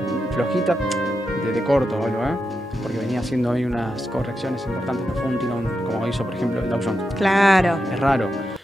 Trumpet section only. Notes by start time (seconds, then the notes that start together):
Already playing: C#5
0.18 C5
0.29 C#5
0.79 C5
1.26 A#4
1.77 G#4
3.70 G#4
4.07 A#4
4.19 G#4
4.67 A#4
5.02 C5
5.14 C#5
5.51 G#4
5.64 A#4
5.99 C#5
6.12 C5
6.48 A#4
6.97 G#4
7.08 F#4
7.56 G4
7.94 G#4
8.07 G4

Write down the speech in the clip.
flojita, de, de corto hablo, ¿eh? Porque venía haciendo hoy unas correcciones importantes, no fue un tirón como hizo, por ejemplo, el Dow Jones. Claro. Es raro,